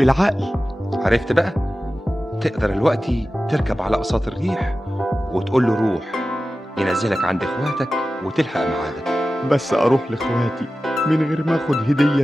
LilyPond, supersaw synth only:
\new Staff \with { instrumentName = "Supersaw synth" } { \time 4/4 \key c \major \tempo 4 = 118 <g d' f' a' b'>1 | <f a>1 | <g d' f' a' b'>1 | <c g d' e''>1 |
<f c' g' a'>1 | <c g d'>1 | }